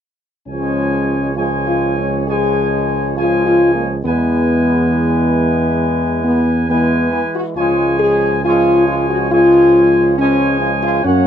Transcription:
0.48 4.01 C#2 medium
0.48 1.33 F3 medium
0.48 1.33 G#3 medium
0.48 1.33 C#4 medium
0.48 1.33 C#5 medium
0.48 1.33 G#5 soft
1.36 2.24 F3 soft
1.36 2.24 G#3 medium
1.36 1.50 F4 medium
1.36 2.24 C#5 medium
1.36 2.24 G#5 soft
1.66 1.95 F4 medium
1.97 2.26 C#4 medium
2.27 3.13 F3 medium
2.27 3.13 G#3 medium
2.27 3.13 G#4 medium
2.27 3.13 C#5 soft
2.27 3.13 G#5 medium
3.17 4.01 F3 medium
3.17 4.02 G#3 medium
3.17 3.44 F4 medium
3.17 4.01 C#5 medium
3.17 4.01 G#5 medium
3.46 3.74 F4 medium
3.75 3.88 A#3 medium
4.04 7.24 E2 medium
4.04 6.52 E3 medium
4.04 6.52 G#3 medium
4.04 6.20 B3 medium
4.04 6.64 B4 medium
4.04 6.64 G#5 medium
6.24 6.65 B3 medium
6.68 7.52 E3 medium
6.68 7.52 G#3 medium
6.68 7.10 B3 medium
6.68 7.39 B4 medium
6.68 7.39 G#5 medium
7.13 7.22 B3 medium
7.35 7.45 F#4 medium
7.56 11.01 C#2 medium
7.56 8.40 F3 medium
7.56 8.40 G#3 medium
7.56 7.97 F4 medium
7.56 8.40 C#5 medium
7.56 8.40 G#5 medium
8.00 8.40 G#4 medium
8.44 9.27 F3 medium
8.44 9.27 G#3 medium
8.44 8.85 F4 medium
8.44 9.27 C#5 medium
8.44 9.27 G#5 medium
8.88 9.08 F4 medium
9.09 9.30 F#4 medium
9.30 10.14 F3 medium
9.30 10.14 G#3 medium
9.30 10.14 F4 medium
9.30 10.15 C#5 medium
9.30 10.15 G#5 medium
10.18 11.01 F3 medium
10.18 11.01 G#3 medium
10.18 10.58 C#4 medium
10.18 11.01 C#5 medium
10.18 11.01 G#5 medium
10.61 10.71 F4 medium
10.83 11.03 F4 medium
11.04 11.26 F#2 medium
11.04 11.26 F#3 medium
11.04 11.26 A#3 medium
11.04 11.26 C#4 medium
11.04 11.26 C#5 medium
11.04 11.26 F#5 medium

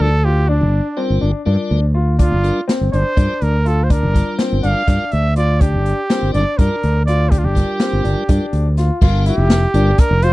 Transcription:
0.00 0.63 D2 medium
0.00 0.12 D4 medium
0.00 0.26 A4 medium
0.24 0.43 F4 medium
0.24 0.51 G4 medium
0.48 0.85 D4 medium
0.48 1.04 D4 medium
0.61 0.79 G1 medium
0.97 1.31 G3 medium
0.97 1.16 C4 medium
0.97 1.31 D4 medium
0.97 1.31 F4 medium
0.97 1.32 A#4 medium
1.10 1.19 G1 medium
1.21 1.31 G1 medium
1.21 1.40 D4 medium
1.46 1.56 G2 medium
1.46 1.80 G3 medium
1.46 1.80 D4 medium
1.46 1.83 D4 medium
1.46 1.80 F4 medium
1.46 1.80 A#4 medium
1.71 2.33 D2 medium
1.94 2.13 F4 medium
2.19 2.56 D4 medium
2.19 2.65 F4 medium
2.19 kick medium
2.19 closed hi-hat medium
2.32 2.50 G1 medium
2.44 2.61 G3 medium
2.44 2.61 D4 medium
2.44 2.61 F4 medium
2.44 2.61 A#4 medium
2.44 closed hi-hat soft
2.68 2.86 C4 medium
2.68 snare loud
2.68 closed hi-hat medium
2.81 2.90 G1 medium
2.92 3.02 G1 medium
2.92 3.11 D4 medium
2.92 3.45 C5 medium
2.92 closed hi-hat soft
3.16 3.26 G2 medium
3.16 3.34 G3 medium
3.16 3.54 D4 medium
3.16 3.34 D4 soft
3.16 3.34 F4 soft
3.16 3.34 A#4 medium
3.16 kick medium
3.16 closed hi-hat medium
3.42 4.05 D2 medium
3.42 3.69 A#4 medium
3.42 closed hi-hat soft
3.65 3.84 F4 medium
3.65 3.85 A4 medium
3.65 closed hi-hat medium
3.84 3.93 C5 medium
3.90 4.27 D4 medium
3.90 4.40 A#4 medium
3.90 kick loud
3.90 closed hi-hat medium
4.03 4.21 G1 medium
4.14 4.83 G3 medium
4.14 4.83 D4 medium
4.14 4.83 F4 medium
4.14 4.83 A#4 medium
4.14 kick medium
4.14 closed hi-hat medium
4.38 4.57 C4 medium
4.38 snare medium
4.38 closed hi-hat medium
4.52 4.61 G1 medium
4.63 4.73 G1 medium
4.63 4.82 D4 medium
4.63 5.13 F5 medium
4.63 closed hi-hat medium
4.87 4.97 G2 medium
4.87 5.05 G3 medium
4.87 5.24 D4 medium
4.87 5.05 D4 medium
4.87 5.05 F4 medium
4.87 5.05 A#4 medium
4.87 kick medium
4.87 snare soft
4.87 closed hi-hat medium
5.12 5.75 D2 medium
5.12 5.35 E5 medium
5.12 closed hi-hat medium
5.36 5.55 F4 medium
5.36 5.63 D5 medium
5.36 closed hi-hat medium
5.61 5.98 D4 medium
5.61 6.33 G4 medium
5.61 kick medium
5.61 closed hi-hat medium
5.74 5.92 G1 medium
5.86 closed hi-hat medium
6.10 6.44 G3 medium
6.10 6.28 C4 medium
6.10 6.44 D4 medium
6.10 6.44 F4 soft
6.10 6.44 A#4 medium
6.10 snare loud
6.10 closed hi-hat medium
6.23 6.31 G1 medium
6.33 6.44 G1 medium
6.33 6.53 D4 medium
6.33 6.59 D5 medium
6.33 closed hi-hat medium
6.58 6.68 G2 medium
6.58 6.76 G3 medium
6.58 6.76 D4 medium
6.58 6.96 D4 medium
6.58 6.76 F4 medium
6.58 7.05 A#4 medium
6.58 6.76 A#4 medium
6.58 kick medium
6.58 closed hi-hat medium
6.83 7.45 D2 medium
6.83 closed hi-hat soft
7.06 7.26 F4 medium
7.06 7.33 D5 medium
7.06 closed hi-hat medium
7.31 7.68 D4 medium
7.31 7.40 G4 medium
7.31 kick loud
7.31 closed hi-hat medium
7.38 7.46 F4 medium
7.44 7.62 G1 medium
7.44 8.77 G4 medium
7.55 8.24 G3 medium
7.55 8.24 D4 medium
7.55 8.24 F4 medium
7.55 8.24 A#4 medium
7.55 kick medium
7.55 snare soft
7.55 closed hi-hat medium
7.80 7.99 C4 medium
7.80 snare medium
7.80 closed hi-hat medium
7.93 8.02 G1 medium
8.04 8.14 G1 medium
8.04 8.23 D4 medium
8.04 closed hi-hat medium
8.29 8.38 G2 medium
8.29 8.46 G3 medium
8.29 8.65 D4 medium
8.29 8.46 D4 medium
8.29 8.46 F4 medium
8.29 8.46 A#4 medium
8.29 kick medium
8.29 closed hi-hat medium
8.53 8.89 D2 medium
8.53 closed hi-hat medium
8.77 8.96 F4 medium
8.77 snare soft
8.77 closed hi-hat medium
9.01 9.29 G1 medium
9.01 9.36 G3 medium
9.01 9.36 D4 medium
9.01 9.35 F4 medium
9.01 9.20 F4 medium
9.01 9.36 A#4 medium
9.01 kick loud
9.01 crash medium
9.26 9.63 E4 medium
9.26 10.01 G4 medium
9.26 closed hi-hat medium
9.38 9.65 F1 medium
9.50 snare loud
9.50 closed hi-hat medium
9.74 9.92 G1 medium
9.74 9.91 G3 medium
9.74 9.91 D4 medium
9.74 10.11 D4 medium
9.74 9.91 F4 medium
9.74 9.91 A#4 medium
9.74 closed hi-hat medium
9.98 10.25 A#4 medium
9.98 kick loud
9.98 snare soft
9.98 closed hi-hat medium
10.11 10.33 F1 medium
10.22 10.33 F4 medium
10.22 10.33 C5 medium
10.22 closed hi-hat medium

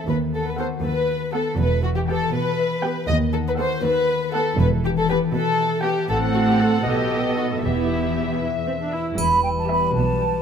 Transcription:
0.00 0.82 A4 soft
0.06 0.53 D#2 soft
0.06 0.67 D#2 soft
0.06 1.60 D#3 soft
0.06 0.17 B4 soft
0.33 3.32 B3 soft
0.33 0.46 A4 soft
0.47 0.59 B4 soft
0.58 0.77 B3 soft
0.58 1.60 F#4 soft
0.58 0.77 A4 soft
0.58 0.67 C5 medium
0.58 0.76 F#5 soft
0.82 1.42 D#2 soft
0.82 1.32 A4 soft
0.82 1.32 B4 medium
1.08 2.32 B4 soft
1.33 1.52 B3 soft
1.33 1.60 A4 soft
1.33 1.52 A4 soft
1.33 1.59 A4 medium
1.33 1.52 F#5 soft
1.57 2.04 E1 medium
1.57 2.18 E2 medium
1.57 3.10 E3 soft
1.57 1.83 B4 medium
1.83 3.10 E4 soft
1.83 1.89 F#4 soft
1.96 2.01 G4 soft
2.08 2.27 B3 soft
2.08 3.10 G4 soft
2.08 2.27 G4 soft
2.08 2.34 A4 medium
2.08 2.27 G5 soft
2.32 2.93 B2 soft
2.32 2.83 B4 soft
2.32 3.08 B4 medium
2.58 3.10 E5 soft
2.83 3.02 B3 soft
2.83 3.02 G4 medium
2.83 4.08 B4 soft
2.83 3.02 G5 soft
3.08 3.68 D#2 medium
3.08 3.55 D#2 medium
3.08 4.61 D#3 soft
3.08 3.16 D#5 medium
3.33 6.12 B3 soft
3.33 3.38 A4 medium
3.48 3.52 B4 medium
3.58 3.77 B3 medium
3.58 4.61 F#4 soft
3.58 3.77 A4 soft
3.58 3.84 C5 medium
3.58 3.77 F#5 soft
3.83 4.43 D#2 medium
3.83 4.33 A4 soft
3.83 4.33 B4 medium
4.09 5.33 B4 soft
4.34 4.53 B3 soft
4.34 4.61 A4 soft
4.34 4.59 A4 medium
4.34 4.53 A4 soft
4.34 4.53 F#5 medium
4.58 5.06 E1 medium
4.58 5.19 E2 medium
4.58 6.12 E3 medium
4.58 4.68 B4 medium
4.84 6.12 E4 soft
4.84 4.90 G4 medium
4.98 5.09 A4 medium
5.09 5.29 B3 soft
5.09 6.12 G4 soft
5.09 5.28 G4 soft
5.09 5.17 B4 medium
5.09 5.28 G5 soft
5.34 5.94 B2 medium
5.34 5.84 A4 medium
5.34 5.84 B4 soft
5.60 6.12 E5 soft
5.84 6.03 B3 soft
5.84 6.09 G4 medium
5.84 6.04 G4 soft
5.84 6.12 B4 soft
5.84 6.03 G5 medium
6.09 6.57 A1 soft
6.09 6.82 A2 soft
6.09 6.88 A2 soft
6.09 6.82 C4 soft
6.09 6.17 A4 medium
6.09 6.82 A4 soft
6.09 6.82 F#5 soft
6.35 6.88 C4 soft
6.35 6.40 F#4 medium
6.47 6.60 G4 medium
6.60 7.65 F#4 soft
6.60 7.36 A4 soft
6.60 6.86 A4 medium
6.85 7.34 B1 soft
6.85 7.65 B2 soft
6.85 7.62 B2 soft
6.85 7.63 B3 soft
6.85 7.37 G4 medium
6.85 7.62 A4 soft
6.85 7.63 D#5 soft
7.11 10.42 B3 soft
7.37 7.65 D#4 soft
7.37 7.46 F#4 soft
7.37 7.65 A4 soft
7.62 8.12 E1 soft
7.62 8.98 E2 soft
7.62 9.18 E3 soft
7.62 8.34 B3 soft
7.62 8.39 E4 soft
7.62 8.36 G4 soft
7.62 8.95 E5 soft
7.90 9.44 E4 soft
8.16 9.69 G4 soft
8.41 8.49 E4 soft
8.41 8.92 B4 soft
8.66 8.71 C4 soft
8.66 10.42 E5 soft
8.81 8.93 D4 soft
8.92 9.18 E4 soft
8.92 9.95 B4 soft
9.17 9.79 E1 medium
9.17 9.79 E2 soft
9.17 10.42 E3 soft
9.17 10.42 G3 soft
9.17 10.42 B4 soft
9.17 9.41 B5 medium
9.17 triangle soft
9.43 10.42 E4 soft
9.43 9.49 G5 medium
9.58 9.70 A5 soft
9.68 9.88 B3 soft
9.68 9.87 G4 soft
9.68 10.19 G4 soft
9.68 9.88 E5 soft
9.68 9.95 B5 medium
9.95 10.42 B1 soft
9.95 10.42 B2 medium
9.95 10.42 B4 soft
9.95 10.42 A5 medium
10.20 10.42 G4 soft

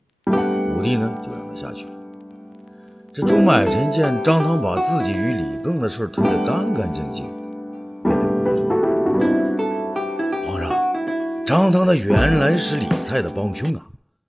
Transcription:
0.27 3.21 G3 medium
0.27 3.22 A3 soft
0.32 3.23 B3 medium
0.32 3.25 D4 soft
0.32 1.25 G4 loud
0.37 3.26 F#5 medium
3.22 6.16 G3 medium
3.22 6.18 B3 medium
3.27 6.19 C4 medium
3.27 6.21 D4 soft
3.27 3.62 E4 medium
3.33 6.22 E4 medium
3.67 3.99 A4 medium
4.03 4.23 G4 medium
4.27 4.38 E4 medium
4.40 4.72 G4 medium
4.77 4.97 F#4 medium
5.00 5.12 E4 medium
5.14 5.70 E4 medium
6.17 8.02 G3 medium
6.17 8.03 A3 medium
6.23 8.04 B3 medium
6.23 8.06 D4 medium
6.23 7.17 G4 loud
6.28 8.07 F#5 medium
8.05 9.12 G3 medium
8.05 9.18 A3 medium
8.05 9.14 B3 medium
8.05 8.46 D4 medium
8.10 8.45 G4 medium
8.46 8.68 G4 soft
8.46 8.68 B4 medium
8.70 8.83 F#4 medium
8.70 8.82 A4 medium
8.83 9.05 E4 medium
8.83 9.05 G4 medium
9.06 9.20 D4 soft
9.06 9.41 F#4 medium
9.13 12.08 G3 soft
9.13 12.10 B3 medium
9.19 12.11 C4 soft
9.19 12.13 D4 medium
9.19 9.54 E4 medium
9.24 9.30 D#4 soft
9.31 12.17 E4 medium
9.59 9.91 A4 medium
9.96 10.16 G4 medium
10.19 10.30 E4 medium
10.32 10.65 G4 medium
10.70 10.90 F#4 medium
10.94 11.05 E4 medium
11.08 11.63 E4 medium
12.10 13.70 G3 medium
12.10 13.70 A3 medium
12.15 13.70 B3 medium
12.15 13.70 D4 soft
12.15 13.10 G4 loud
12.15 kick loud
12.15 closed hi-hat medium
12.21 13.70 F#5 medium
12.54 closed hi-hat soft
12.54 shaker medium
12.91 snare medium
12.91 closed hi-hat soft
13.28 shaker soft
13.65 closed hi-hat medium

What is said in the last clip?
武帝呢，就让他下去了。这朱买臣见张汤把自己与李艮的事推得干干净净，便对武帝说：“皇上，张汤他原来是李蔡的帮凶啊，